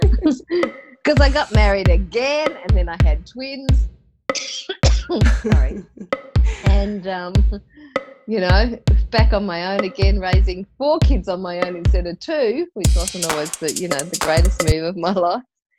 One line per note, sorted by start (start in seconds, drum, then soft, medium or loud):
0.02 kick loud
0.63 cross-stick medium
1.17 kick loud
1.17 cross-stick soft
1.55 kick loud
1.86 kick loud
2.46 cross-stick medium
2.69 kick medium
3.00 kick loud
3.69 kick loud
4.29 cross-stick medium
4.83 kick loud
4.83 cross-stick soft
5.21 kick loud
5.52 kick loud
6.13 cross-stick medium
6.36 kick medium
6.66 kick loud
7.35 kick loud
7.96 cross-stick medium
8.50 kick medium
8.50 cross-stick soft
8.87 kick loud
9.18 kick loud
9.79 cross-stick medium
10.02 kick medium
10.33 kick medium
11.02 kick loud
11.62 cross-stick medium
11.85 kick medium
12.85 kick loud
12.85 closed hi-hat medium
12.85 crash loud
12.85 shaker medium
13.00 shaker soft
13.08 closed hi-hat loud
13.23 closed hi-hat medium
13.23 shaker medium
13.30 clap loud
13.30 closed hi-hat medium
13.30 shaker medium
13.46 shaker soft
13.53 closed hi-hat loud
13.68 closed hi-hat soft
13.68 shaker medium
13.76 closed hi-hat medium
13.76 shaker soft
13.91 cross-stick medium
13.91 shaker soft
13.99 closed hi-hat loud
14.14 shaker medium
14.22 clap loud
14.22 closed hi-hat medium
14.22 shaker medium
14.37 kick loud
14.37 closed hi-hat medium
14.37 shaker soft
14.45 cross-stick soft
14.45 closed hi-hat medium
14.60 cross-stick medium
14.60 closed hi-hat soft
14.60 shaker medium
14.68 kick loud
14.68 closed hi-hat medium
14.68 shaker medium